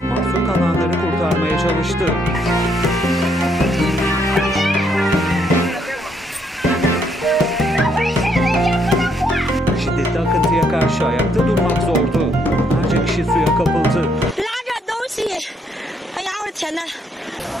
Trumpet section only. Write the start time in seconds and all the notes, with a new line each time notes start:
Already playing: F4 A4
0.17 F4 A4
0.75 D4 F4
0.93 C4 F4
1.32 G#4 C5
1.71 F4 A#4
1.90 F4 G#4
2.09 D#4 G4
2.47 F4 A#4
2.66 F4 A4
2.86 C4 G4
3.23 C4 F4
3.80 D#4 G4
3.99 D#4 G4
4.38 A#4 D5
4.76 G4 C5
4.95 G4 A#4
5.33 F4 A4
5.51 F4 G4 A4
6.65 F4 G4 A4
6.84 F4 G4 A4